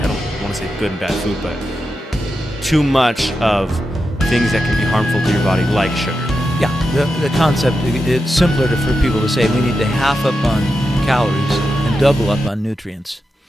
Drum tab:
CC |x-x-x-x-x-x-----|x---------------|----------------|
HH |----------------|--o-o-o-o-o-o-o-|o-o-o-o-o-o-o-o-|
SD |----o-------o---|----o-------o---|----o-------o---|
T2 |--------------o-|----------------|----------------|
FT |---------------o|----------------|----------------|
BD |o-------o-------|o-o-----o-o-----|o-o-----o-o-----|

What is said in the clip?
I don't want to say good and bad food, but too much of things that can be harmful to your body, like sugar. Yeah, the the concept it's simpler to, for people to say we need to half up on calories and double up on nutrients.